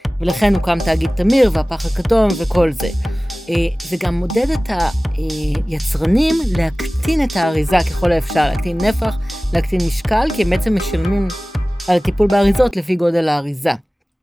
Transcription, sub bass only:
0.05 0.13 F1 loud
0.43 0.73 F1 loud
0.80 0.88 D#1 loud
0.93 1.00 C2 medium
1.43 1.98 F1 medium
2.05 2.13 F1 loud
2.43 2.73 F1 loud
2.80 2.88 D#1 loud
2.93 3.00 C2 medium
4.05 4.13 F1 loud
4.43 4.73 F1 loud
4.80 4.88 D#1 loud
4.93 5.00 C2 medium
5.43 5.98 F1 medium
6.05 6.13 F1 loud
6.43 6.73 F1 loud
6.80 6.88 D#1 loud
6.93 7.00 C2 medium
7.68 7.75 D#1 loud
7.80 7.88 C2 medium
7.93 8.00 F1 medium
8.05 8.13 F1 loud
8.43 8.73 F1 loud
8.80 8.88 D#1 medium
8.93 9.00 C2 medium
9.43 9.98 F1 medium
10.05 10.13 F1 loud
10.43 10.73 F1 loud
10.80 10.88 D#1 loud
10.93 11.00 C2 medium
12.05 12.13 F1 loud
12.43 12.71 F1 loud

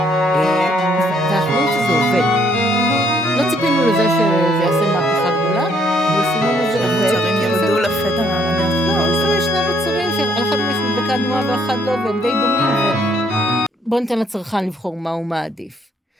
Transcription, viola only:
0.00 1.48 F#3 medium
1.49 2.56 G#3 medium
2.54 2.71 A#3 medium
2.72 2.91 B3 medium
2.89 3.07 C#4 medium
3.07 3.24 D#4 medium
3.25 3.31 F4 medium
3.42 3.49 F#4 medium
3.59 4.66 E4 medium
4.65 5.69 G#4 medium
5.70 6.24 D#4 medium
6.23 6.42 F#4 medium
6.41 6.58 G#4 medium
6.59 7.82 A4 medium
7.85 8.23 G#4 medium
8.21 8.59 F#4 medium
8.58 8.93 E4 medium
8.94 9.48 G#4 medium
9.49 9.68 F#4 medium
9.67 9.85 G#4 medium
9.85 10.03 A4 medium
10.04 10.60 G#4 medium
10.59 10.78 F#4 soft
10.77 10.94 E4 medium
10.95 11.02 D#4 medium
11.14 11.33 C4 medium
11.32 11.52 C#4 medium
11.50 11.71 D#4 medium
11.70 11.88 E4 soft
11.88 12.08 F#4 medium
12.06 12.24 G#4 medium
12.25 12.62 C#4 medium
12.60 12.95 D#4 medium
12.95 13.30 E4 medium
13.31 13.66 D#4 medium

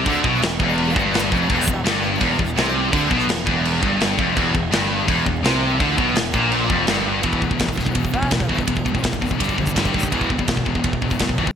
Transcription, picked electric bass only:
0.06 0.23 D2 loud
0.24 0.40 B1 medium
0.41 0.58 E1 medium
0.60 0.93 E1 loud
0.96 1.29 G1 medium
1.32 1.48 F1 loud
1.50 1.66 E1 loud
1.68 1.84 E1 medium
1.86 2.19 G1 medium
2.21 2.38 E1 loud
2.39 2.56 E1 medium
2.57 2.90 C2 loud
2.93 3.10 D2 loud
3.11 3.27 B1 medium
3.27 3.45 E1 medium
3.47 3.80 E1 loud
3.83 4.16 G1 loud
4.19 4.35 F1 loud
4.37 4.53 E1 loud
4.54 4.71 E1 medium
4.73 5.06 G1 loud
5.09 5.25 E1 loud
5.27 5.42 E1 medium
5.43 5.77 C2 loud
5.80 5.97 D2 loud
5.98 6.14 B1 medium
6.14 6.32 E1 medium
6.34 6.67 A#1 loud
6.69 6.86 F1 medium
6.87 7.21 G1 loud
7.24 7.49 E1 medium
7.60 7.73 E1 medium
7.78 7.91 E1 medium
7.96 8.08 E1 medium
8.14 8.27 E1 medium
8.31 8.44 E1 medium
8.49 8.62 G1 medium
8.68 8.81 E1 medium
8.86 8.99 E1 medium
9.04 9.29 F1 medium
9.40 9.53 G1 medium
9.58 9.71 G1 medium
9.76 9.89 G1 medium
9.94 10.07 D#2 medium
10.13 10.38 E1 medium
10.49 10.61 E1 medium
10.66 10.79 E1 medium
10.84 10.97 E1 medium
11.02 11.15 E1 medium
11.21 11.33 E1 medium
11.38 11.51 G1 medium

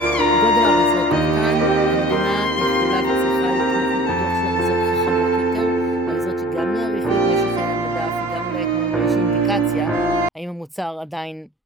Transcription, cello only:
0.00 0.18 F4 medium
0.18 1.11 F4 medium
1.10 2.12 G4 loud
2.10 2.57 D#4 medium
2.58 3.04 F4 medium
3.05 4.03 G4 medium
4.06 6.52 A4 medium
7.08 7.59 G4 medium
7.57 8.53 F4 medium
8.52 8.99 D#4 medium
8.98 9.90 D4 medium
9.91 10.29 F4 loud

